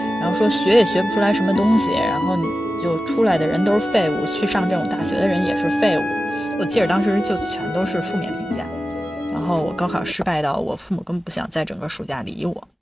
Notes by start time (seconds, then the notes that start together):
Already playing: A1 A3 C#4 B4 C#5 A5
0.04 A3
0.23 D4 B4
0.46 C#4
0.66 A3 C#4
0.90 G#3
1.10 A3 E4
1.32 C#4
1.54 E2 F#4 B5
1.77 C#4
1.97 E4 B4
2.21 C#4
2.43 A3 C#6
2.64 G#3
2.85 A3
3.08 C#4
3.27 B1 A3 D4 B4 F#5
3.52 D4
3.70 F#4 B4
3.93 D4
4.15 A3
4.35 G#3
4.57 A3
4.79 D4
4.98 F#2 E4 G#5
5.22 D4
5.44 D4 B4
5.66 D4
5.87 A3 E4
6.10 G#3
6.30 A3 D4
6.52 D4
6.72 C#2 G#3 E4 F#4 F#5
6.96 E4
7.19 B4
7.41 E4
7.61 G#3 E4
7.84 F#3
8.08 G#3
8.29 E4
8.50 E2 D4 G#4 B4 E5
8.72 D4
8.95 B4
9.16 D4
9.40 G#3 G#4
9.62 F#3
9.85 G#3 E4
10.08 D4